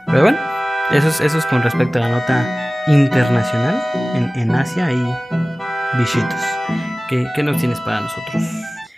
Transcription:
0.06 E2 B2 E3 G3 B3 E4 G4 B4 E5
0.89 E2 B2 E3 G3 B3 E4
1.72 E2 B2 E3 G3 B3 E4 C6
2.01 D#5 F#5 B5
2.27 B2 F#3 B3 D#4 F#4
2.57 A5
2.84 F#5
3.11 B2 F#3 B3 D#4 F#4 D#5 F#5 B5
3.93 B2 F#3 B3 D#4 F#4
4.22 G5
4.48 E2 B2 E3 G3 B3 E4 B4 F#5
4.77 E5
5.04 F#5
5.30 E2 B2 E3 G3 B3 E4 E5
5.59 G4 B4 E5
6.13 E2 B2 E3 G3 B3 E4 C6
6.42 E5 B5
6.67 A2 E3 A3 B3 E4
6.97 A5
7.24 F#5
7.51 A2 E3 A3 B3 E4 E5 B5
8.33 A2 E3 A3 B3 E4
8.62 G5
8.76 A5

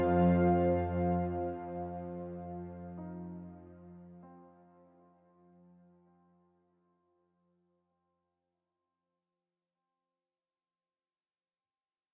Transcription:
Already playing: F2 F3 F4 C5 F5
2.98 D#4
4.23 C4

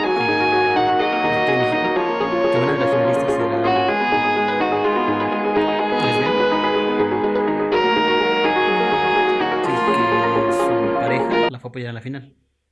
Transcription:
Already playing: D#3
0.03 F#3 A#3 F#4 G#4 G#5
0.16 A#3 F#4
0.28 D#1 D#4 G#4
0.40 F#4 A#4
0.52 F#3 G#4
0.64 A#4
0.75 D#1 D#4 G#4 F#5
0.88 F#4
1.00 F#3 G#4 D#5
1.12 A#3 A#4
1.23 D#2 D#4 G#4
1.36 F#4
1.48 F#3 G#4
1.60 F#4
1.72 D#1 D#4 G#4
1.84 F#4 A#4
1.96 C#3 F3 F4 G#4 C#5
2.08 A#3
2.20 A#1 C#4 G#4
2.32 F4
2.44 F3 G#4
2.56 A#4
2.68 A#1 C#4 G#4
2.80 F4
2.92 F3 G#4
3.04 A#3 F4
3.16 A#1 C#4 G#4
3.28 F4 G#4
3.40 F3 A#4
3.52 F4
3.64 A#1 C#4 F#4 G#4
3.76 F4 G#5
3.88 D#3 G#3 B3 G#4
4.00 B3
4.12 G#1 D#4 G#4
4.24 F#4 G#4
4.36 G#3 G#4
4.48 B4
4.60 G#1 D#4 F#4 G#4
4.72 G#4
4.84 G#3 F4 G#4
4.96 B3 F#4
5.08 G#2 D#4 G#4
5.20 G#4 B4
5.32 G#3 G#4
5.45 G#4
5.55 G#1 D#4 G#4
5.68 F#4 G#4
5.79 G#3 G#4
5.92 B3 B4
6.04 G#1 D#4 G#4
6.15 G#4
6.26 G#3 G#4 B4
6.40 F#4 B4
6.52 G#1 D#4 G#4
6.64 G#4 B4
6.76 G#3 G#4
6.88 B3
6.99 G#2 D#4 G#4
7.11 F#4 G#4
7.23 G#3 G#4
7.36 G#4 B4
7.47 G#1 D#4 G#4
7.60 G#4
7.72 F#3 A#3 F#4 G#4 A#4
7.84 A#3 F#4
7.96 D#1 D#4 G#4
8.08 F#4 A#4
8.20 F#3 G#4
8.32 A#4
8.44 D#1 D#4 G#4
8.56 F#4
8.68 F#3 G#4
8.80 A#3 A#4
8.92 D#2 D#4 G#4
9.04 F#4
9.16 F#3 G#4
9.28 F#4
9.40 D#1 D#4 F#4 G#4
9.52 F#4 A#4
9.63 C#3 F3 F4 G#4
9.76 A#3
9.87 A#1 C#4 G#4
9.99 F4
10.12 F3 G#4
10.23 A#4
10.35 A#1 C#4 G#4
10.48 F4
10.59 F3 G#4
10.71 A#3 F4
10.84 A#1 G#3 A#3
10.95 F4 F5
11.07 A#3 G#4
11.19 G#4 A#4
11.31 A#1 F4 G#4 A#4
11.43 F3 D#5

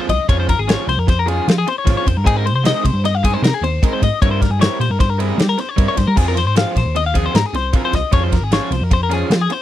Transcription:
Already playing: F2 G#3
0.09 C2 D#5, muted overdriven electric guitar stroke, kick, ride
0.29 F2 F3 C#4 F4 G#4 C#5, kick, ride
0.40 C5
0.49 A#4, muted overdriven electric guitar stroke, kick, ride
0.58 G#1 G#4
0.68 F3 C#4 F4 G#4 C#5, snare, ride
0.87 C2 C5, muted overdriven electric guitar stroke, snare, ride
0.97 F2 A#4
1.08 C5, muted overdriven electric guitar stroke, kick, snare, ride
1.19 A#4
1.26 F3 C#4 F4 G#4, ride
1.47 F3 F4, muted overdriven electric guitar stroke, snare, ride
1.58 G#4
1.67 C5, muted overdriven electric guitar stroke, ride
1.78 C#5
1.85 G#1 F3 C#4 F4 G#4, kick, snare, ride
1.97 C#5
2.06 F2 C5, muted overdriven electric guitar stroke, kick, ride
2.17 G2 A#4
2.25 G#2 G#3 C4 D#4 G#4, kick, ride
2.37 A#4
2.45 C5, muted overdriven electric guitar stroke, ride
2.55 C3 C5
2.64 G#3 C4 D#4 G#4 D#5, snare, ride
2.84 C3 C5, muted overdriven electric guitar stroke, kick, ride
2.93 G2
3.04 D#5, muted overdriven electric guitar stroke, snare, ride
3.15 F5
3.23 G#3 C4 D#4 G#4, kick, ride
3.34 C5
3.42 C3 A#4, muted overdriven electric guitar stroke, snare, ride
3.54 G#4
3.61 D#2 C5, muted overdriven electric guitar stroke, ride
3.83 G#3 C4 D#4 G#4 A#4, kick, ride
3.93 C5
4.02 G#2 D#5, muted overdriven electric guitar stroke, kick, ride
4.22 G2 G3 C4 E4 A#4 C#5, kick, ride
4.31 C5
4.41 A#4, muted overdriven electric guitar stroke, kick, snare, ride
4.50 G2 G#4
4.60 G3 C4 E4 A#4 C#5, snare, ride
4.80 A#2 C5, muted overdriven electric guitar stroke, snare, ride
4.90 G2 A#4
4.99 C5, muted overdriven electric guitar stroke, kick, snare, ride
5.10 A#4
5.19 G3 C4 E4 G#4 A#4, ride
5.38 G3 G4, muted overdriven electric guitar stroke, snare, ride
5.49 A#4
5.58 C5, muted overdriven electric guitar stroke, snare, ride
5.69 C#5
5.77 G2 G3 C4 E4 A#4, kick, ride
5.88 C#5
5.97 G2 C5, muted overdriven electric guitar stroke, kick, snare, ride
6.07 G3 A#4
6.16 F2 F3 C4 F4 G#4, kick, crash
6.28 A#4
6.35 C5, muted overdriven electric guitar stroke, snare, ride
6.47 G#2 C5
6.56 F3 C4 F4 G#4 F5, snare, ride
6.75 A#2 C5, muted overdriven electric guitar stroke, kick, snare, ride
6.85 D#2
6.95 D#5, muted overdriven electric guitar stroke, ride
7.06 F5
7.14 F3 C4 F4 G#4, kick, ride
7.26 C5
7.34 G#2 A#4, muted overdriven electric guitar stroke, snare, ride
7.46 G#4
7.53 C2 C5, muted overdriven electric guitar stroke, snare, ride
7.73 F3 C4 F4 G#4 A#4, kick, ride
7.85 C5
7.93 C2 D#5, muted overdriven electric guitar stroke, kick, snare, ride
8.12 F2 F3 C#4 F4 G#4 C#5, kick, ride
8.24 C5
8.32 A#4, muted overdriven electric guitar stroke, kick, snare, ride
8.41 G#1 G#4
8.52 F3 C#4 F4 G#4 C#5, snare, ride
8.71 C2 C5, muted overdriven electric guitar stroke, snare, ride
8.81 F2 A#4
8.91 C5, muted overdriven electric guitar stroke, kick, ride
9.03 A#4
9.10 F3 C#4 F4 G#4, snare, ride
9.30 F3 F4, muted overdriven electric guitar stroke, snare, ride
9.41 G#4
9.50 C5, muted overdriven electric guitar stroke, ride

